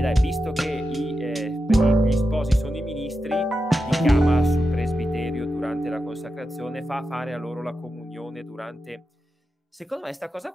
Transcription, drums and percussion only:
0.16 kick medium
0.16 closed hi-hat soft
0.56 cross-stick medium
0.56 closed hi-hat medium
0.94 closed hi-hat soft
1.35 closed hi-hat soft
1.74 kick medium
1.74 closed hi-hat medium
2.12 closed hi-hat soft
2.51 kick medium
2.51 closed hi-hat soft
3.72 snare medium
3.92 snare medium
4.09 kick medium
4.09 ride medium

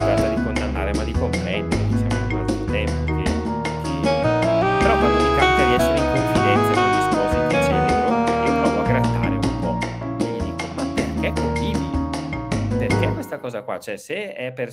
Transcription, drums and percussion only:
0.17 high bongo medium
0.17 low bongo medium
0.17 high conga medium
0.17 maracas medium
0.36 high bongo soft
0.36 high conga medium
0.36 maracas soft
0.56 high bongo medium
0.56 high conga soft
0.56 claves medium
0.56 maracas medium
0.75 high bongo soft
0.75 high conga soft
0.94 high bongo medium
0.94 high conga medium
0.94 maracas medium
1.14 high conga soft
1.14 maracas soft
1.33 high bongo medium
1.33 high conga soft
1.33 low conga medium
1.33 claves medium
1.33 maracas medium
1.52 high bongo soft
1.52 high conga soft
1.71 high bongo medium
1.71 low bongo medium
1.71 high conga medium
1.71 claves medium
1.71 maracas medium
1.90 high bongo soft
1.90 high conga medium
1.90 maracas soft
2.10 high bongo medium
2.10 maracas medium
2.29 high conga soft
2.29 claves medium
2.48 high bongo medium
2.48 high conga loud
2.48 maracas medium
2.68 high bongo soft
2.68 maracas soft
2.87 high bongo medium
2.87 high conga soft
2.87 maracas medium
3.07 high bongo soft
3.07 high conga soft
3.07 claves medium
3.26 high bongo medium
3.26 low bongo medium
3.26 high conga medium
3.26 maracas medium
3.45 high bongo soft
3.45 high conga medium
3.45 maracas soft
3.65 high bongo medium
3.65 high conga soft
3.65 claves medium
3.65 maracas medium
3.84 high bongo soft
3.84 high conga soft
3.84 maracas medium
4.03 high bongo medium
4.03 high conga medium
4.03 maracas medium
4.23 maracas soft
4.42 high bongo medium
4.42 high conga soft
4.42 low conga medium
4.42 claves medium
4.42 maracas medium
4.61 high bongo soft
4.61 high conga soft
4.61 low conga medium
4.81 high bongo medium
4.81 low bongo medium
4.81 high conga medium
4.81 claves medium
4.81 maracas medium
5.00 high bongo soft
5.00 high conga medium
5.00 maracas soft
5.20 high bongo medium
5.20 high conga soft
5.20 maracas medium
5.38 high conga soft
5.38 claves medium
5.38 maracas medium
5.58 high bongo medium
5.58 high conga loud
5.58 maracas medium
5.78 high bongo soft
5.78 maracas soft
5.97 high bongo medium
5.97 high conga soft
5.97 maracas medium
6.16 high bongo soft
6.16 high conga soft
6.16 claves medium
6.16 maracas medium
6.35 high bongo medium
6.35 low bongo medium
6.35 high conga medium
6.35 maracas medium
6.55 high bongo soft
6.55 high conga medium
6.55 maracas soft
6.74 high bongo medium
6.74 claves medium
6.74 maracas medium
6.93 high bongo soft
6.93 high conga soft
6.93 maracas medium
7.12 high bongo medium
7.12 high conga loud
7.12 maracas medium
7.31 high conga soft
7.31 maracas soft
7.50 high bongo medium
7.50 high conga soft
7.50 low conga medium
7.50 claves medium
7.50 maracas medium
7.70 high bongo soft
7.70 high conga soft
7.70 low conga medium
7.89 high bongo medium
7.89 low bongo medium
7.89 high conga medium
7.89 claves medium
7.89 maracas medium
8.07 high bongo soft
8.07 high conga medium
8.07 maracas soft
8.27 high bongo medium
8.27 maracas medium
8.46 high conga soft
8.46 claves medium
8.46 maracas medium
8.65 high bongo medium
8.65 high conga medium
8.65 maracas medium
8.85 high bongo soft
8.85 maracas soft
9.04 high bongo medium
9.04 high conga loud
9.04 maracas medium
9.23 high bongo soft
9.23 high conga medium
9.23 claves medium
9.43 high bongo medium
9.43 low bongo medium
9.43 low conga medium
9.43 maracas medium
9.62 high bongo soft
9.62 low conga medium
9.62 maracas soft
9.81 high bongo medium
9.81 high conga soft
9.81 claves medium
9.81 maracas medium
10.01 high bongo soft
10.01 high conga soft
10.20 high bongo medium
10.20 high conga medium
10.20 maracas medium
10.39 high conga soft
10.39 maracas soft
10.58 high bongo medium
10.58 high conga soft
10.58 claves medium
10.58 maracas medium
10.78 high bongo soft
10.78 high conga soft
10.78 maracas medium
10.97 high bongo medium
10.97 low bongo medium
10.97 high conga medium
10.97 claves medium
10.97 maracas medium
11.16 high bongo soft
11.16 high conga medium
11.16 maracas soft
11.36 high bongo medium
11.36 high conga soft
11.36 maracas medium
11.55 high conga soft
11.55 claves medium
11.55 maracas medium
11.74 high bongo medium
11.74 high conga medium
11.74 maracas medium
11.94 high bongo soft
11.94 high conga soft
11.94 maracas soft
12.13 high bongo medium
12.13 high conga soft
12.13 maracas medium
12.32 high bongo soft
12.32 high conga soft
12.32 claves medium
12.52 high bongo medium
12.52 low bongo medium
12.52 high conga medium
12.52 maracas medium
12.71 high bongo soft
12.71 high conga medium
12.71 maracas soft
12.90 low bongo loud
12.90 low conga medium
12.90 claves medium
12.90 maracas medium

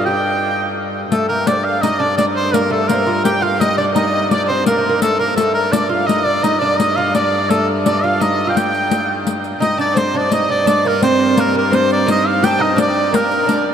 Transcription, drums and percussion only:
1.12 riq medium
1.47 riq medium
1.83 riq medium
2.18 riq medium
2.54 riq medium
2.89 riq medium
3.25 riq medium
3.61 riq medium
3.96 riq medium
4.31 riq medium
4.66 riq medium
5.02 riq medium
5.38 riq medium
5.73 riq medium
6.09 riq medium
6.44 riq medium
6.80 riq medium
7.15 riq medium
7.50 riq medium
7.86 riq medium
8.21 riq medium
8.57 riq medium
8.74 riq soft
8.91 riq medium
9.27 riq medium
9.44 riq soft
9.62 riq medium
9.79 riq soft
9.97 riq medium
10.32 riq medium
10.67 riq medium
10.85 riq soft
11.02 riq medium
11.37 riq medium
11.73 riq medium
11.90 riq soft
12.08 riq medium
12.44 riq medium
12.78 riq medium
13.14 riq medium
13.32 riq soft
13.49 riq medium

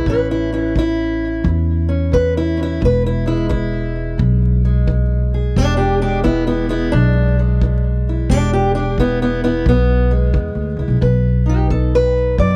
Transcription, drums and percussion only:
0.06 kick medium
0.76 kick medium
1.45 kick medium
2.13 kick medium
2.82 kick medium
3.51 kick medium
4.19 kick medium
4.88 kick medium
5.56 kick medium
6.25 kick medium
6.93 kick medium
7.61 kick medium
8.30 kick medium
8.98 kick medium
9.66 kick medium
10.34 kick medium
11.02 kick medium
11.70 kick medium
12.38 kick medium

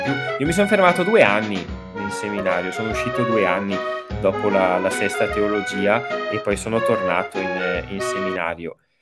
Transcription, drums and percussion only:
0.05 snare medium
0.05 closed hi-hat medium
0.46 kick loud
0.46 closed hi-hat medium
0.87 snare medium
0.87 closed hi-hat medium
1.28 snare soft
1.42 snare medium
1.55 snare medium
1.68 kick medium
1.68 ride medium
2.10 ride medium
2.51 snare medium
2.51 ride soft
2.74 ride medium
2.91 kick loud
2.91 ride medium
3.31 ride medium
3.71 snare medium
3.71 ride medium
4.11 kick loud
4.11 ride medium
4.51 ride medium
4.90 snare medium
4.90 ride soft
5.11 ride soft
5.28 kick loud
5.28 ride medium
5.70 ride soft
6.10 snare medium
6.10 ride soft
6.51 kick medium
6.51 ride soft
6.93 ride medium
7.34 snare medium
7.34 ride soft
7.56 ride soft
7.75 kick medium
7.75 ride medium
8.16 ride medium

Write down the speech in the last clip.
più. Io mi sono fermato due anni in seminario, sono uscito due anni dopo la, la sesta teologia e poi sono tornato in, in, seminario.